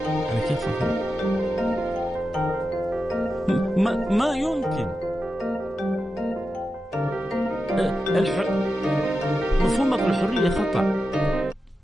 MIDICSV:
0, 0, Header, 1, 6, 480
1, 0, Start_track
1, 0, Tempo, 382166
1, 64, Time_signature, 6, 2, 24, 8
1, 14480, End_track
2, 0, Start_track
2, 0, Title_t, "Marimba"
2, 0, Program_c, 0, 12
2, 60, Note_on_c, 0, 79, 81
2, 374, Note_off_c, 0, 79, 0
2, 534, Note_on_c, 0, 72, 68
2, 852, Note_off_c, 0, 72, 0
2, 1013, Note_on_c, 0, 75, 73
2, 1332, Note_off_c, 0, 75, 0
2, 1497, Note_on_c, 0, 67, 81
2, 1814, Note_off_c, 0, 67, 0
2, 1983, Note_on_c, 0, 75, 57
2, 2295, Note_off_c, 0, 75, 0
2, 2461, Note_on_c, 0, 79, 60
2, 2775, Note_off_c, 0, 79, 0
2, 2942, Note_on_c, 0, 79, 77
2, 3255, Note_off_c, 0, 79, 0
2, 3418, Note_on_c, 0, 72, 58
2, 3734, Note_off_c, 0, 72, 0
2, 3896, Note_on_c, 0, 75, 64
2, 4213, Note_off_c, 0, 75, 0
2, 4381, Note_on_c, 0, 67, 69
2, 4695, Note_off_c, 0, 67, 0
2, 4857, Note_on_c, 0, 75, 54
2, 5173, Note_off_c, 0, 75, 0
2, 5331, Note_on_c, 0, 79, 53
2, 5651, Note_off_c, 0, 79, 0
2, 5809, Note_on_c, 0, 79, 63
2, 6130, Note_off_c, 0, 79, 0
2, 6300, Note_on_c, 0, 72, 46
2, 6615, Note_off_c, 0, 72, 0
2, 6789, Note_on_c, 0, 75, 51
2, 7097, Note_off_c, 0, 75, 0
2, 7266, Note_on_c, 0, 67, 66
2, 7577, Note_off_c, 0, 67, 0
2, 7747, Note_on_c, 0, 75, 50
2, 8057, Note_off_c, 0, 75, 0
2, 8225, Note_on_c, 0, 79, 55
2, 8536, Note_off_c, 0, 79, 0
2, 8704, Note_on_c, 0, 77, 89
2, 9016, Note_off_c, 0, 77, 0
2, 9181, Note_on_c, 0, 72, 69
2, 9495, Note_off_c, 0, 72, 0
2, 9655, Note_on_c, 0, 74, 82
2, 9973, Note_off_c, 0, 74, 0
2, 10128, Note_on_c, 0, 67, 99
2, 10451, Note_off_c, 0, 67, 0
2, 10613, Note_on_c, 0, 74, 72
2, 10932, Note_off_c, 0, 74, 0
2, 11095, Note_on_c, 0, 77, 72
2, 11413, Note_off_c, 0, 77, 0
2, 11573, Note_on_c, 0, 77, 89
2, 11892, Note_off_c, 0, 77, 0
2, 12058, Note_on_c, 0, 72, 77
2, 12374, Note_off_c, 0, 72, 0
2, 12540, Note_on_c, 0, 74, 80
2, 12855, Note_off_c, 0, 74, 0
2, 13018, Note_on_c, 0, 67, 102
2, 13334, Note_off_c, 0, 67, 0
2, 13505, Note_on_c, 0, 74, 77
2, 13816, Note_off_c, 0, 74, 0
2, 13983, Note_on_c, 0, 77, 83
2, 14295, Note_off_c, 0, 77, 0
2, 14480, End_track
3, 0, Start_track
3, 0, Title_t, "Grand piano"
3, 0, Program_c, 1, 0
3, 0, Note_on_c, 1, 72, 74
3, 137, Note_off_c, 1, 72, 0
3, 314, Note_on_c, 1, 72, 65
3, 548, Note_on_c, 1, 65, 69
3, 619, Note_off_c, 1, 72, 0
3, 785, Note_on_c, 1, 67, 89
3, 857, Note_off_c, 1, 65, 0
3, 1026, Note_on_c, 1, 70, 75
3, 1096, Note_off_c, 1, 67, 0
3, 1267, Note_on_c, 1, 67, 64
3, 1337, Note_off_c, 1, 70, 0
3, 1577, Note_off_c, 1, 67, 0
3, 1746, Note_on_c, 1, 72, 63
3, 1984, Note_on_c, 1, 70, 63
3, 2057, Note_off_c, 1, 72, 0
3, 2232, Note_on_c, 1, 65, 77
3, 2296, Note_off_c, 1, 70, 0
3, 2538, Note_off_c, 1, 65, 0
3, 2704, Note_on_c, 1, 72, 67
3, 2945, Note_on_c, 1, 70, 82
3, 3016, Note_off_c, 1, 72, 0
3, 3187, Note_on_c, 1, 72, 59
3, 3256, Note_off_c, 1, 70, 0
3, 3427, Note_on_c, 1, 65, 61
3, 3497, Note_off_c, 1, 72, 0
3, 3668, Note_on_c, 1, 67, 70
3, 3737, Note_off_c, 1, 65, 0
3, 3903, Note_on_c, 1, 70, 66
3, 3977, Note_off_c, 1, 67, 0
3, 4147, Note_on_c, 1, 67, 57
3, 4215, Note_off_c, 1, 70, 0
3, 4457, Note_off_c, 1, 67, 0
3, 4621, Note_on_c, 1, 72, 56
3, 4865, Note_on_c, 1, 70, 58
3, 4935, Note_off_c, 1, 72, 0
3, 5108, Note_on_c, 1, 65, 68
3, 5176, Note_off_c, 1, 70, 0
3, 5417, Note_off_c, 1, 65, 0
3, 5592, Note_on_c, 1, 72, 57
3, 5827, Note_on_c, 1, 70, 67
3, 5899, Note_off_c, 1, 72, 0
3, 6073, Note_on_c, 1, 72, 46
3, 6137, Note_off_c, 1, 70, 0
3, 6312, Note_on_c, 1, 65, 57
3, 6379, Note_off_c, 1, 72, 0
3, 6552, Note_on_c, 1, 67, 64
3, 6619, Note_off_c, 1, 65, 0
3, 6789, Note_on_c, 1, 70, 55
3, 6859, Note_off_c, 1, 67, 0
3, 7032, Note_on_c, 1, 67, 56
3, 7098, Note_off_c, 1, 70, 0
3, 7339, Note_off_c, 1, 67, 0
3, 7514, Note_on_c, 1, 72, 49
3, 7753, Note_on_c, 1, 70, 51
3, 7819, Note_off_c, 1, 72, 0
3, 7990, Note_on_c, 1, 65, 58
3, 8059, Note_off_c, 1, 70, 0
3, 8298, Note_off_c, 1, 65, 0
3, 8469, Note_on_c, 1, 72, 49
3, 8706, Note_on_c, 1, 70, 73
3, 8778, Note_off_c, 1, 72, 0
3, 8945, Note_on_c, 1, 67, 79
3, 9016, Note_off_c, 1, 70, 0
3, 9187, Note_on_c, 1, 70, 73
3, 9256, Note_off_c, 1, 67, 0
3, 9426, Note_on_c, 1, 63, 74
3, 9497, Note_off_c, 1, 70, 0
3, 9665, Note_on_c, 1, 65, 93
3, 9737, Note_off_c, 1, 63, 0
3, 9906, Note_on_c, 1, 67, 74
3, 9976, Note_off_c, 1, 65, 0
3, 10152, Note_on_c, 1, 65, 82
3, 10217, Note_off_c, 1, 67, 0
3, 10386, Note_on_c, 1, 63, 90
3, 10459, Note_off_c, 1, 65, 0
3, 10629, Note_on_c, 1, 70, 69
3, 10697, Note_off_c, 1, 63, 0
3, 10867, Note_on_c, 1, 67, 75
3, 10938, Note_off_c, 1, 70, 0
3, 11105, Note_on_c, 1, 63, 98
3, 11177, Note_off_c, 1, 67, 0
3, 11345, Note_on_c, 1, 60, 80
3, 11416, Note_off_c, 1, 63, 0
3, 11583, Note_on_c, 1, 70, 74
3, 11656, Note_off_c, 1, 60, 0
3, 11824, Note_on_c, 1, 67, 95
3, 11896, Note_off_c, 1, 70, 0
3, 12065, Note_on_c, 1, 70, 77
3, 12136, Note_off_c, 1, 67, 0
3, 12301, Note_on_c, 1, 63, 84
3, 12376, Note_off_c, 1, 70, 0
3, 12539, Note_on_c, 1, 65, 97
3, 12615, Note_off_c, 1, 63, 0
3, 12785, Note_on_c, 1, 67, 78
3, 12854, Note_off_c, 1, 65, 0
3, 13019, Note_on_c, 1, 65, 81
3, 13096, Note_off_c, 1, 67, 0
3, 13262, Note_on_c, 1, 63, 101
3, 13334, Note_off_c, 1, 65, 0
3, 13501, Note_on_c, 1, 70, 74
3, 13575, Note_off_c, 1, 63, 0
3, 13744, Note_on_c, 1, 67, 78
3, 13815, Note_off_c, 1, 70, 0
3, 13987, Note_on_c, 1, 63, 111
3, 14056, Note_off_c, 1, 67, 0
3, 14229, Note_on_c, 1, 60, 88
3, 14297, Note_off_c, 1, 63, 0
3, 14480, Note_off_c, 1, 60, 0
3, 14480, End_track
4, 0, Start_track
4, 0, Title_t, "String section"
4, 0, Program_c, 2, 48
4, 0, Note_on_c, 2, 63, 75
4, 0, Note_on_c, 2, 70, 80
4, 2648, Note_off_c, 2, 63, 0
4, 2648, Note_off_c, 2, 70, 0
4, 8707, Note_on_c, 2, 63, 73
4, 8711, Note_on_c, 2, 70, 77
4, 14175, Note_off_c, 2, 63, 0
4, 14177, Note_off_c, 2, 70, 0
4, 14480, End_track
5, 0, Start_track
5, 0, Title_t, "Pipe organ"
5, 0, Program_c, 3, 19
5, 68, Note_on_c, 3, 51, 78
5, 246, Note_off_c, 3, 51, 0
5, 1024, Note_on_c, 3, 58, 59
5, 1204, Note_off_c, 3, 58, 0
5, 1514, Note_on_c, 3, 55, 81
5, 1690, Note_off_c, 3, 55, 0
5, 1989, Note_on_c, 3, 58, 69
5, 2167, Note_off_c, 3, 58, 0
5, 2947, Note_on_c, 3, 51, 67
5, 3126, Note_off_c, 3, 51, 0
5, 3911, Note_on_c, 3, 58, 52
5, 4089, Note_off_c, 3, 58, 0
5, 4386, Note_on_c, 3, 55, 74
5, 4565, Note_off_c, 3, 55, 0
5, 4863, Note_on_c, 3, 58, 57
5, 5044, Note_off_c, 3, 58, 0
5, 5827, Note_on_c, 3, 51, 62
5, 6006, Note_off_c, 3, 51, 0
5, 6787, Note_on_c, 3, 58, 44
5, 6966, Note_off_c, 3, 58, 0
5, 7274, Note_on_c, 3, 55, 67
5, 7450, Note_off_c, 3, 55, 0
5, 7755, Note_on_c, 3, 58, 50
5, 7931, Note_off_c, 3, 58, 0
5, 8706, Note_on_c, 3, 50, 89
5, 8885, Note_off_c, 3, 50, 0
5, 9183, Note_on_c, 3, 58, 72
5, 9363, Note_off_c, 3, 58, 0
5, 9667, Note_on_c, 3, 55, 65
5, 9846, Note_off_c, 3, 55, 0
5, 10153, Note_on_c, 3, 53, 97
5, 10330, Note_off_c, 3, 53, 0
5, 10632, Note_on_c, 3, 55, 75
5, 10809, Note_off_c, 3, 55, 0
5, 11111, Note_on_c, 3, 50, 83
5, 11288, Note_off_c, 3, 50, 0
5, 11588, Note_on_c, 3, 50, 86
5, 11766, Note_off_c, 3, 50, 0
5, 12070, Note_on_c, 3, 58, 74
5, 12248, Note_off_c, 3, 58, 0
5, 12546, Note_on_c, 3, 55, 77
5, 12725, Note_off_c, 3, 55, 0
5, 13026, Note_on_c, 3, 53, 100
5, 13205, Note_off_c, 3, 53, 0
5, 13508, Note_on_c, 3, 55, 84
5, 13686, Note_off_c, 3, 55, 0
5, 13979, Note_on_c, 3, 50, 86
5, 14161, Note_off_c, 3, 50, 0
5, 14480, End_track
6, 0, Start_track
6, 0, Title_t, "Bassoon"
6, 0, Program_c, 4, 70
6, 0, Note_on_c, 4, 41, 83
6, 8558, Note_off_c, 4, 41, 0
6, 8710, Note_on_c, 4, 36, 78
6, 14480, Note_off_c, 4, 36, 0
6, 14480, End_track
0, 0, End_of_file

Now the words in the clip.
على كيفك هو ما ما يمكن. مفهومك للحريه خطأ.